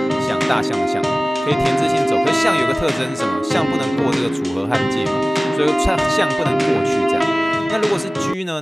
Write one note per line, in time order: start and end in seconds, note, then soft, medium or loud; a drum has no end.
0.00 0.17 G#1 loud
0.00 1.36 A#3 medium
0.00 1.36 C4 medium
0.00 1.36 D#4 medium
0.00 1.37 G4 medium
0.10 0.68 D#4 medium
0.10 kick medium
0.10 closed hi-hat medium
0.28 closed hi-hat soft
0.41 finger snap medium
0.41 snare loud
0.41 clap medium
0.41 closed hi-hat medium
0.73 1.00 F4 medium
0.73 closed hi-hat medium
1.03 1.49 D#4 medium
1.03 kick loud
1.03 closed hi-hat loud
1.35 closed hi-hat medium
1.51 1.62 A#1 medium
1.51 1.92 A#3 medium
1.51 1.93 C4 medium
1.51 1.93 D#4 medium
1.51 2.23 F4 medium
1.51 1.93 G4 loud
1.51 kick loud
1.65 finger snap medium
1.65 snare loud
1.65 clap loud
1.65 closed hi-hat loud
1.81 kick loud
1.94 2.23 A#3 medium
1.94 2.24 C4 medium
1.94 2.24 D#4 medium
1.94 2.25 G4 medium
1.94 closed hi-hat medium
2.25 2.64 G#1 loud
2.25 3.12 A#3 loud
2.25 3.13 E4 medium
2.25 2.73 E4 loud
2.25 3.13 G#4 loud
2.25 3.12 D#5 medium
2.25 closed hi-hat medium
2.58 kick medium
2.58 closed hi-hat medium
2.75 2.87 D#4 medium
2.75 closed hi-hat soft
2.88 finger snap medium
2.88 snare loud
2.88 clap loud
2.88 closed hi-hat medium
3.19 3.48 A#3 medium
3.19 3.35 C#4 medium
3.19 3.50 D#4 medium
3.19 3.51 E4 medium
3.19 3.50 G#4 loud
3.19 closed hi-hat medium
3.49 3.88 G#1 loud
3.49 3.72 A#3 medium
3.49 3.96 C4 loud
3.49 3.72 C#4 medium
3.49 3.72 F4 medium
3.49 3.72 G#4 loud
3.49 kick loud
3.49 closed hi-hat loud
3.83 4.69 A#3 loud
3.83 4.69 C#4 medium
3.83 4.69 F4 medium
3.83 4.69 G#4 loud
3.83 closed hi-hat medium
3.98 4.23 G#1 medium
3.98 4.10 A#3 medium
3.98 kick loud
4.12 finger snap medium
4.12 snare loud
4.12 clap medium
4.12 closed hi-hat loud
4.45 closed hi-hat medium
4.73 5.12 G#1 loud
4.73 6.31 A#3 loud
4.73 5.02 C4 loud
4.73 6.31 C4 medium
4.73 6.31 D#4 medium
4.73 6.32 G4 loud
4.73 kick loud
4.73 closed hi-hat medium
4.93 snare soft
5.06 5.64 D#4 medium
5.06 kick medium
5.06 closed hi-hat medium
5.22 closed hi-hat soft
5.36 finger snap medium
5.36 snare loud
5.36 clap loud
5.36 closed hi-hat medium
5.67 5.95 F4 medium
5.67 closed hi-hat medium
5.98 6.44 D#4 loud
5.98 kick medium
5.98 closed hi-hat loud
6.30 closed hi-hat medium
6.45 6.56 A#1 medium
6.45 6.87 A#3 medium
6.45 6.87 C4 medium
6.45 6.88 D#4 medium
6.45 7.17 F4 medium
6.45 6.88 G4 loud
6.45 kick loud
6.60 finger snap medium
6.60 snare loud
6.60 clap medium
6.60 closed hi-hat loud
6.76 kick loud
6.89 7.18 A#3 medium
6.89 7.19 C4 medium
6.89 7.19 D#4 medium
6.89 7.19 G4 medium
6.89 closed hi-hat medium
7.19 7.59 G#1 loud
7.19 8.07 A#3 loud
7.19 8.07 E4 medium
7.19 7.67 E4 loud
7.19 8.08 G#4 loud
7.19 8.07 D#5 medium
7.19 closed hi-hat medium
7.53 kick loud
7.53 closed hi-hat medium
7.70 7.82 D#4 medium
7.70 closed hi-hat medium
7.83 finger snap medium
7.83 snare loud
7.83 clap medium
7.83 closed hi-hat medium
8.14 8.34 A#3 medium
8.14 8.31 C#4 medium
8.14 8.34 D#4 medium
8.14 8.34 E4 medium
8.14 8.34 G#4 loud
8.14 kick loud
8.14 closed hi-hat medium